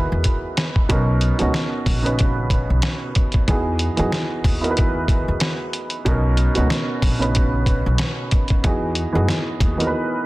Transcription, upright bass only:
0.12 0.22 E2 medium
0.90 1.29 B1 loud
1.41 1.52 C#2 medium
1.86 2.65 A#1 medium
2.70 2.81 B1 medium
3.48 3.87 E2 loud
3.99 4.10 F#2 medium
4.45 5.24 D#2 loud
5.28 5.39 E2 medium
6.06 6.45 B1 loud
6.57 6.68 C#2 medium
7.03 7.82 A#1 medium
7.86 7.97 B1 medium
8.64 9.03 E2 loud
9.15 9.26 F#2 medium
9.61 9.91 D#2 loud

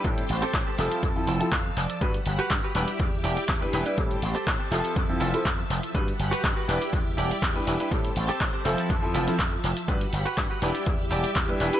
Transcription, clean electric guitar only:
0.42 0.54 C4 loud
0.42 0.54 G4 loud
0.42 0.54 A4 loud
0.66 0.78 C4 medium
0.66 0.78 G4 medium
0.66 0.78 A4 loud
0.78 1.18 E4 medium
0.78 1.18 F4 medium
0.78 1.19 A4 medium
1.27 1.46 E4 loud
1.27 1.47 F4 loud
1.27 1.47 A4 loud
1.27 1.51 A5 medium
1.52 1.75 F5 medium
1.65 muted clean electric guitar stroke medium
1.77 2.00 D5 medium
1.77 muted clean electric guitar stroke soft
2.39 2.50 F#4 loud
2.39 2.51 G4 loud
2.39 2.51 B4 loud
2.63 2.74 F#4 medium
2.63 2.74 G4 medium
2.63 2.75 B4 medium
2.75 3.15 E4 medium
2.75 3.15 G4 medium
2.75 3.15 D5 loud
3.24 3.43 E4 loud
3.24 3.43 G4 loud
3.24 3.43 D5 loud
3.61 muted clean electric guitar stroke medium
3.73 muted clean electric guitar stroke soft
4.35 4.47 C4 loud
4.35 4.47 G4 medium
4.35 4.47 A4 loud
4.59 4.71 C4 medium
4.59 4.71 G4 medium
4.59 4.71 A4 medium
4.71 5.11 E4 medium
4.71 5.12 F4 medium
4.71 5.12 A4 loud
5.20 5.39 E4 loud
5.20 5.40 F4 loud
5.20 5.40 A4 loud
5.58 muted clean electric guitar stroke medium
5.69 muted clean electric guitar stroke soft
6.31 6.43 F#4 loud
6.31 6.44 G4 medium
6.31 6.44 B4 loud
6.56 6.67 F#4 medium
6.56 6.67 G4 medium
6.56 6.68 B4 medium
6.68 7.08 E4 medium
6.68 7.08 G4 medium
6.68 7.09 D5 medium
7.17 7.36 E4 loud
7.17 7.37 G4 loud
7.17 7.37 D5 loud
7.55 muted clean electric guitar stroke medium
7.66 muted clean electric guitar stroke soft
8.28 8.40 C4 loud
8.28 8.41 G4 loud
8.28 8.41 A4 loud
8.53 8.65 C4 medium
8.53 8.65 G4 medium
8.53 8.65 A4 medium
8.65 9.05 E4 medium
8.65 9.05 F4 medium
8.65 9.05 A4 medium
9.14 9.33 E4 loud
9.14 9.33 F4 loud
9.14 9.34 A4 loud
9.52 muted clean electric guitar stroke medium
9.64 muted clean electric guitar stroke soft
10.26 10.37 F#4 loud
10.26 10.38 G4 loud
10.26 10.38 B4 loud
10.50 10.61 F#4 medium
10.50 10.61 G4 medium
10.50 10.62 B4 medium
10.62 11.02 E4 medium
10.62 11.02 G4 medium
10.62 11.02 D5 loud
11.11 11.30 E4 loud
11.11 11.30 G4 loud
11.11 11.30 D5 loud
11.48 muted clean electric guitar stroke medium
11.60 muted clean electric guitar stroke soft

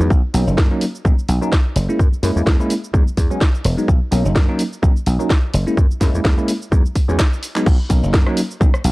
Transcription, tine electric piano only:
0.00 0.09 D#4 medium
0.34 0.67 F#3 medium
0.34 0.68 A#3 medium
0.34 0.68 C#4 medium
0.34 0.68 D#4 medium
0.70 0.84 F#3 medium
0.70 0.84 A#3 medium
0.70 0.84 C#4 medium
0.70 0.84 D#4 loud
1.04 1.14 F#3 medium
1.04 1.15 A#3 medium
1.04 1.15 C#4 medium
1.04 1.15 D#4 medium
1.41 1.49 F#3 medium
1.41 1.49 A#3 medium
1.41 1.49 C#4 medium
1.41 1.50 D#4 loud
1.89 2.02 G#3 medium
1.89 2.02 A#3 medium
1.89 2.02 C#4 medium
1.89 2.02 E4 medium
2.23 2.56 G#3 medium
2.23 2.57 A#3 medium
2.23 2.57 C#4 medium
2.23 2.57 E4 medium
2.59 2.73 G#3 medium
2.59 2.73 A#3 medium
2.59 2.73 C#4 medium
2.59 2.73 E4 loud
2.94 3.04 F#3 medium
2.94 3.04 G#3 medium
2.94 3.04 B3 medium
2.94 3.04 D#4 medium
3.30 3.38 F#3 medium
3.30 3.38 G#3 medium
3.30 3.39 B3 medium
3.30 3.39 C#4 loud
3.77 3.87 F#3 medium
3.77 3.87 G#3 medium
3.77 3.87 B3 medium
3.77 3.87 D#4 medium
4.12 4.45 F#3 medium
4.12 4.45 A#3 medium
4.12 4.46 C#4 medium
4.12 4.46 D#4 loud
4.48 4.62 F#3 medium
4.48 4.62 A#3 medium
4.48 4.62 C#4 medium
4.48 4.62 D#4 loud
4.82 4.92 F#3 medium
4.82 4.93 A#3 medium
4.82 4.93 C#4 medium
4.82 4.93 D#4 medium
5.19 5.27 F#3 medium
5.19 5.27 A#3 medium
5.19 5.27 C#4 medium
5.19 5.28 D#4 loud
5.66 5.80 G#3 medium
5.66 5.80 A#3 medium
5.66 5.80 C#4 medium
5.66 5.80 E4 medium
6.01 6.34 G#3 medium
6.01 6.34 A#3 medium
6.01 6.35 C#4 medium
6.01 6.35 E4 medium
6.37 6.51 G#3 medium
6.37 6.51 A#3 medium
6.37 6.51 C#4 medium
6.37 6.51 E4 loud
6.71 6.81 F#3 medium
6.71 6.82 G#3 medium
6.71 6.82 B3 medium
6.71 6.82 D#4 medium
7.08 7.16 F#3 medium
7.08 7.16 G#3 medium
7.08 7.16 B3 medium
7.08 7.17 C#4 loud
7.55 7.65 F#3 medium
7.55 7.65 G#3 medium
7.55 7.65 B3 medium
7.55 7.65 D#4 medium
7.90 8.23 F#3 medium
7.90 8.23 A#3 medium
7.90 8.24 C#4 medium
7.90 8.24 D#4 medium
8.26 8.40 F#3 loud
8.26 8.40 A#3 medium
8.26 8.40 C#4 medium
8.26 8.40 D#4 loud
8.60 8.70 F#3 medium
8.60 8.71 A#3 medium
8.60 8.71 C#4 medium
8.60 8.71 D#4 medium

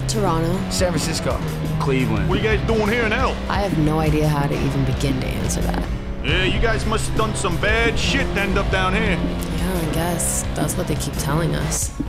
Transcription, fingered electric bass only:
0.00 0.49 C1 loud
0.53 1.38 F#1 loud
1.42 2.26 D#1 medium
2.30 2.71 C1 medium
2.74 4.03 C1 loud
4.07 4.49 D#1 loud
4.52 5.36 C1 loud
5.40 5.81 F1 medium
5.84 6.26 C1 medium
6.28 7.57 C1 medium
7.61 8.03 C#1 loud
8.06 8.47 F1 loud
8.50 8.91 C1 loud
8.94 9.79 F1 medium
9.83 11.12 C1 loud
11.16 11.58 D#1 loud
11.61 11.78 C1 loud

